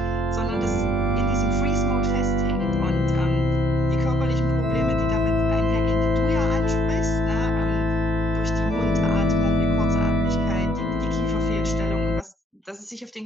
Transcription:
Already playing: F1 F2 A3 C4 F4 A4
0.51 G1 G2 G3 B3 F4 D5
2.07 B4
2.59 C2 C3 E3 C4 E4 C5
4.12 C5
4.61 A1 A2 E3 C4 E4 E5
5.61 C5
6.62 A4
8.70 G#1 G#2 E3 B3 E4 D5
10.24 B4
10.76 A1 A2 E3 C4 E4 C5

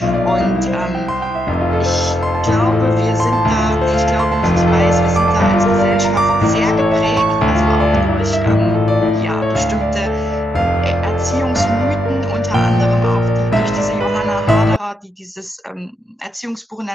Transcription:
Already playing: B1
0.01 F4
0.14 D5
0.27 F5
0.41 C2
0.55 E4
0.67 C5
0.81 E5
0.95 G5
1.08 C6
1.22 G5
1.35 E5
1.47 F1 F2
1.61 F4
1.73 A4
1.86 C5
1.98 F5
2.10 A5
2.23 C6
2.35 A5
2.46 A1 A2
2.60 F4
2.72 A4
2.84 C5
2.97 F5
3.08 A5
3.20 C6
3.33 A5
3.45 D2
3.57 F4
3.69 A4
3.81 C5
3.94 F5
4.07 A5
4.19 C6
4.32 A5
4.43 F1 F2
4.56 F4
4.68 A4
4.80 D5
4.92 F5
5.04 A5
5.16 D6
5.28 A5
5.40 G1 G2
5.53 F4
5.66 A#4
5.78 D5
5.92 F5
6.04 A#5
6.17 D6
6.29 A#5
6.41 A1 A2
6.54 E4
6.67 A4
6.78 C#5
6.91 E5
7.04 A5
7.17 C#6
7.29 A5
7.41 D2
7.55 F4
7.67 A4
7.80 D5
7.94 G2
8.07 E4
8.20 A#4
8.33 E5
8.46 A1 A2
8.61 F4
8.74 A4
8.88 D5
9.02 A2
9.15 E4
9.29 A4
9.42 C#5
9.55 D2 F5
9.81 D5
10.06 A4
10.31 D5
10.55 F1 F2 F5
10.81 D5
11.06 A4
11.31 D5
11.55 G1 G2 F5
11.81 D5
12.05 A#4
12.30 D5
12.53 A#1 A#2 G5
12.79 D5
13.04 A#4
13.28 D5
13.52 G#1 G#2 E5
13.76 D5
14.01 B4
14.25 D5
14.47 A1 A2 E5
14.73 C#5

